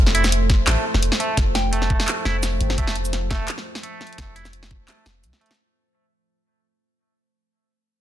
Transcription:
0.00 0.66 F1 loud
0.00 5.55 F3 medium
0.00 5.55 A3 medium
0.00 5.55 C5 medium
0.07 snare soft
0.15 0.25 E4 medium
0.15 closed hi-hat soft
0.24 snare medium
0.24 shaker soft
0.32 closed hi-hat medium
0.50 kick loud
0.50 snare soft
0.67 0.76 A1 loud
0.67 0.84 A3 medium
0.67 clap loud
0.67 snare medium
0.67 closed hi-hat medium
0.94 1.10 F1 loud
0.94 snare medium
1.03 closed hi-hat medium
1.12 snare medium
1.20 1.37 A3 loud
1.20 closed hi-hat soft
1.37 2.07 F1 loud
1.37 kick loud
1.37 snare medium
1.37 closed hi-hat medium
1.55 1.76 G5 medium
1.55 snare medium
1.55 closed hi-hat soft
1.73 2.24 A3 loud
1.73 closed hi-hat medium
1.82 snare soft
1.90 kick loud
2.00 snare medium
2.08 clap loud
2.08 closed hi-hat medium
2.25 2.59 F1 medium
2.25 2.36 E4 medium
2.25 snare medium
2.43 snare medium
2.43 closed hi-hat medium
2.43 shaker medium
2.60 2.77 G1 medium
2.60 closed hi-hat soft
2.70 snare medium
2.78 3.47 F1 loud
2.78 2.95 A3 medium
2.78 kick loud
2.78 closed hi-hat medium
2.87 snare medium
2.96 closed hi-hat soft
3.05 shaker soft
3.13 snare medium
3.13 closed hi-hat medium
3.31 3.47 A3 loud
3.31 kick loud
3.31 snare medium
3.48 clap loud
3.48 closed hi-hat medium
3.58 snare medium
3.75 snare medium
3.83 4.34 A3 loud
3.83 closed hi-hat medium
4.01 snare medium
4.01 closed hi-hat soft
4.07 closed hi-hat soft
4.13 closed hi-hat soft
4.18 4.87 F1 loud
4.18 kick loud
4.18 snare medium
4.18 closed hi-hat medium
4.36 4.46 E4 medium
4.36 closed hi-hat soft
4.45 snare medium
4.45 shaker soft
4.53 closed hi-hat medium
4.63 snare medium
4.71 kick loud
4.88 5.05 A3 medium
4.88 clap loud
4.88 snare medium
4.88 closed hi-hat medium
5.06 5.25 F1 loud
5.06 snare medium
5.06 shaker soft
5.24 5.32 C2 loud
5.24 closed hi-hat medium
5.24 shaker medium
5.33 snare medium
5.41 5.52 A3 loud
5.41 closed hi-hat soft
5.46 closed hi-hat soft
5.51 snare medium
5.51 closed hi-hat soft
5.55 closed hi-hat soft

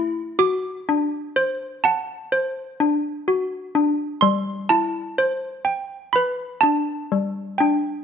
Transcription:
0.00 0.39 A3 medium
0.00 0.39 E4 medium
0.00 0.39 C5 medium
0.00 0.42 C6 medium
0.39 2.32 F#4 medium
0.39 1.31 D6 medium
0.89 2.79 D4 medium
1.36 2.31 C5 medium
1.84 3.75 F#5 medium
1.84 2.75 A5 medium
2.32 4.22 C5 medium
2.80 3.74 D4 medium
3.28 4.22 F#4 medium
3.75 4.22 D4 medium
4.21 6.15 G3 medium
4.21 4.71 C6 medium
4.69 6.15 E4 medium
4.69 5.69 A5 medium
5.18 6.15 C5 medium
5.65 6.16 G5 medium
6.13 8.03 B4 medium
6.13 6.59 B5 medium
6.61 7.59 D4 medium
6.61 7.56 A5 medium
7.12 8.03 G3 medium
7.58 8.03 D4 medium
7.58 7.81 G5 medium

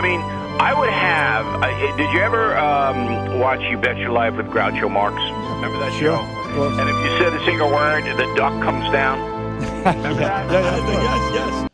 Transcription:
0.00 0.30 G1 medium
0.00 0.30 G2 medium
0.00 0.42 D3 medium
0.00 4.43 D3 medium
0.00 0.38 B3 medium
0.00 0.42 D4 medium
0.00 5.40 D4 medium
0.00 0.38 G4 medium
0.00 0.42 G4 medium
0.00 0.42 B4 medium
0.00 0.43 B4 loud
0.00 4.43 D5 medium
0.00 0.43 B5 loud
0.42 1.33 F#1 medium
0.42 1.33 F#2 medium
0.42 1.45 A3 medium
0.42 0.94 A3 medium
0.42 0.94 D4 medium
0.42 0.93 A4 medium
0.42 1.45 A4 medium
0.42 1.44 C5 loud
0.42 0.93 D5 medium
0.42 1.46 C6 loud
0.42 1.45 C6 loud
0.95 1.44 A3 medium
0.95 1.44 D4 medium
0.95 1.44 A4 medium
0.95 1.44 D5 medium
1.44 2.32 G1 loud
1.44 2.32 G2 medium
1.44 4.44 B3 medium
1.44 4.43 G4 medium
1.44 2.46 B4 loud
1.44 2.44 B5 loud
1.44 2.43 B5 loud
1.94 2.94 B3 medium
1.94 2.94 D4 medium
1.94 2.93 G4 medium
1.94 2.93 B4 medium
2.44 3.34 G1 loud
2.44 3.34 G2 medium
2.44 3.98 G4 medium
2.44 3.94 G5 loud
2.44 3.95 G5 loud
2.94 3.95 B3 medium
2.94 3.95 D4 medium
2.94 3.95 G4 medium
2.94 3.95 B4 medium
3.46 4.36 G1 medium
3.46 4.36 G2 medium
3.96 4.47 B3 medium
3.96 4.47 D4 medium
3.96 4.46 G4 medium
3.96 4.46 B4 medium
4.47 5.33 A1 loud
4.47 5.33 A2 loud
4.47 10.29 E3 medium
4.47 6.41 A3 medium
4.47 4.96 C4 medium
4.47 4.94 E4 medium
4.47 10.17 E4 medium
4.47 4.95 A4 medium
4.47 4.99 A4 medium
4.47 6.15 A4 medium
4.47 4.93 A5 loud
4.47 4.97 A5 medium
4.96 5.94 C4 medium
4.96 5.92 E4 medium
4.96 5.93 A4 medium
4.96 5.45 B4 medium
4.96 5.47 B5 medium
4.96 5.44 B5 loud
5.45 6.34 A1 medium
5.45 6.33 A2 medium
5.45 6.45 C4 medium
5.45 6.46 C5 loud
5.45 6.45 C6 loud
5.45 6.46 C6 loud
5.93 6.45 C4 medium
5.93 6.43 E4 medium
5.93 6.44 A4 medium
6.44 7.31 G#1 medium
6.44 7.31 G#2 medium
6.44 7.26 G#3 medium
6.44 7.40 B3 medium
6.44 6.93 B3 medium
6.44 6.92 E4 medium
6.44 6.93 E4 medium
6.44 6.93 B4 medium
6.44 7.45 B4 medium
6.44 7.42 D5 loud
6.44 7.42 D6 loud
6.94 7.42 B3 medium
6.94 7.41 E4 medium
6.94 7.42 E4 medium
6.94 7.41 B4 medium
7.42 8.27 A1 loud
7.42 8.26 A2 medium
7.42 7.89 A3 medium
7.42 11.67 A3 medium
7.42 11.67 C4 medium
7.42 7.89 E4 medium
7.42 7.89 A4 medium
7.42 11.67 A4 medium
7.42 8.39 C5 loud
7.42 7.89 C5 medium
7.42 8.36 C6 loud
7.42 8.39 C6 loud
7.90 8.84 A3 medium
7.90 8.84 E4 medium
7.90 8.84 A4 medium
7.90 8.84 C5 medium
8.37 9.23 A1 loud
8.37 9.23 A2 medium
8.37 9.84 A4 loud
8.37 9.84 A5 loud
8.86 9.82 A3 medium
8.86 9.82 E4 medium
8.86 9.83 A4 medium
8.86 9.82 C5 medium
9.35 10.22 A1 loud
9.35 10.22 A2 medium
9.84 10.32 A3 medium
9.84 10.32 E4 medium
9.84 10.32 A4 medium
9.84 10.33 C5 medium
10.33 11.21 C2 loud
10.33 11.20 C3 loud
10.33 11.67 C3 loud
10.33 11.67 D#4 loud
10.33 11.67 C5 loud
10.33 11.67 C6 loud
10.83 11.67 A3 medium
10.83 11.67 D#4 medium
10.83 11.67 A4 medium
10.83 11.67 C5 medium
11.32 11.67 C2 loud
11.32 11.67 C3 loud

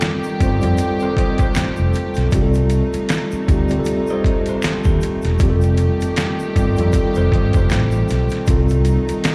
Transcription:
0.00 2.30 D#3 medium
0.00 0.31 G3 medium
0.00 9.34 A3 medium
0.00 0.32 C4 medium
0.00 0.32 F4 medium
0.00 2.30 G4 medium
0.00 0.33 A4 medium
0.00 finger snap medium
0.00 snare loud
0.00 closed hi-hat medium
0.00 shaker medium
0.23 shaker soft
0.39 0.58 G1 medium
0.39 0.60 G3 medium
0.39 0.60 C4 medium
0.39 0.61 F4 medium
0.39 0.61 C5 medium
0.39 kick medium
0.39 closed hi-hat medium
0.39 shaker soft
0.61 0.76 F2 medium
0.61 2.00 G3 medium
0.61 2.00 C4 medium
0.61 2.01 F4 medium
0.61 2.02 A4 medium
0.61 closed hi-hat medium
0.61 shaker soft
0.77 closed hi-hat medium
0.77 shaker medium
1.00 1.17 A4 medium
1.00 1.17 C5 medium
1.00 shaker soft
1.17 1.39 C5 medium
1.17 1.38 D#5 medium
1.17 kick medium
1.17 closed hi-hat medium
1.38 2.29 A4 medium
1.38 2.29 C5 medium
1.38 kick medium
1.38 closed hi-hat soft
1.38 shaker soft
1.55 finger snap medium
1.55 muted fretless electric bass stroke medium
1.55 snare loud
1.55 closed hi-hat medium
1.55 shaker medium
1.76 1.92 F1 medium
1.76 shaker soft
1.93 closed hi-hat medium
1.93 shaker soft
2.14 2.30 B1 medium
2.14 snare soft
2.14 closed hi-hat soft
2.14 shaker soft
2.31 2.81 C2 loud
2.31 5.37 C3 medium
2.31 3.39 G3 medium
2.31 3.39 C4 medium
2.31 5.37 D#4 medium
2.31 3.40 F4 medium
2.31 kick loud
2.31 closed hi-hat medium
2.31 shaker medium
2.36 2.41 G4 medium
2.42 3.44 A4 medium
2.54 closed hi-hat soft
2.54 shaker medium
2.70 closed hi-hat medium
2.70 shaker soft
2.93 muted fretless electric bass stroke soft
2.93 closed hi-hat soft
2.93 shaker soft
3.09 finger snap medium
3.09 snare loud
3.09 closed hi-hat medium
3.09 shaker medium
3.31 muted fretless electric bass stroke soft
3.31 shaker soft
3.47 3.79 D2 medium
3.47 3.67 G3 medium
3.47 3.68 C4 medium
3.47 3.69 F4 medium
3.47 3.69 G4 medium
3.47 kick medium
3.47 closed hi-hat medium
3.47 shaker soft
3.69 5.08 G3 medium
3.69 5.08 C4 medium
3.69 5.09 F4 medium
3.69 closed hi-hat soft
3.69 shaker soft
3.73 3.77 G4 medium
3.79 5.13 A4 loud
3.85 closed hi-hat medium
3.85 shaker medium
4.07 4.46 D#5 medium
4.07 shaker soft
4.11 4.46 C5 medium
4.24 kick medium
4.24 closed hi-hat medium
4.46 4.63 A4 medium
4.46 4.63 C5 medium
4.46 closed hi-hat soft
4.46 shaker soft
4.62 4.85 F4 medium
4.62 4.84 A4 medium
4.62 finger snap medium
4.62 muted fretless electric bass stroke medium
4.62 snare loud
4.62 closed hi-hat medium
4.62 shaker medium
4.84 4.99 D#2 medium
4.84 5.38 D#4 medium
4.84 5.38 G4 medium
4.84 kick medium
4.84 shaker medium
5.01 closed hi-hat medium
5.01 shaker soft
5.22 5.37 E1 medium
5.22 snare soft
5.22 closed hi-hat soft
5.22 shaker soft
5.39 5.88 F1 medium
5.39 8.44 D#3 medium
5.39 6.46 G3 medium
5.39 6.47 C4 medium
5.39 6.48 F4 medium
5.39 8.44 G4 medium
5.39 kick loud
5.39 closed hi-hat medium
5.39 shaker medium
5.43 5.49 G4 medium
5.50 6.51 A4 loud
5.61 closed hi-hat soft
5.61 shaker soft
5.77 closed hi-hat medium
5.77 shaker soft
6.01 muted fretless electric bass stroke soft
6.01 closed hi-hat soft
6.01 shaker medium
6.16 finger snap medium
6.16 snare loud
6.16 closed hi-hat medium
6.16 shaker medium
6.39 shaker soft
6.55 6.74 G1 medium
6.55 6.75 G3 medium
6.55 6.76 C4 medium
6.55 6.76 F4 medium
6.55 6.77 A4 medium
6.55 kick medium
6.55 closed hi-hat soft
6.55 shaker soft
6.76 6.92 F2 medium
6.76 8.15 G3 medium
6.76 8.16 C4 medium
6.76 8.17 F4 medium
6.76 closed hi-hat soft
6.76 shaker soft
6.80 8.17 A4 medium
6.93 kick medium
6.93 closed hi-hat medium
6.93 shaker medium
7.14 7.30 F1 medium
7.14 7.32 A4 medium
7.14 7.32 C5 medium
7.14 closed hi-hat soft
7.14 shaker soft
7.32 7.50 G1 medium
7.32 7.54 C5 medium
7.32 7.54 D#5 medium
7.32 kick medium
7.32 closed hi-hat soft
7.53 7.68 F1 medium
7.53 8.45 A4 medium
7.53 8.45 C5 medium
7.53 kick medium
7.53 closed hi-hat soft
7.53 shaker soft
7.70 8.02 A1 loud
7.70 finger snap medium
7.70 snare loud
7.70 closed hi-hat medium
7.70 shaker medium
7.91 shaker soft
8.08 8.28 B1 medium
8.08 snare soft
8.08 closed hi-hat medium
8.08 shaker soft
8.29 snare soft
8.29 closed hi-hat soft
8.29 shaker soft
8.46 8.96 C2 medium
8.46 9.34 D#3 medium
8.46 9.34 G3 medium
8.46 9.34 C4 medium
8.46 9.34 D#4 medium
8.46 9.34 F4 medium
8.46 kick loud
8.46 closed hi-hat medium
8.46 shaker medium
8.51 9.34 A4 medium
8.69 closed hi-hat soft
8.69 shaker medium
8.85 closed hi-hat medium
8.85 shaker soft
9.08 muted fretless electric bass stroke soft
9.08 closed hi-hat soft
9.08 shaker soft
9.24 finger snap medium
9.24 snare loud
9.24 closed hi-hat medium
9.24 shaker medium

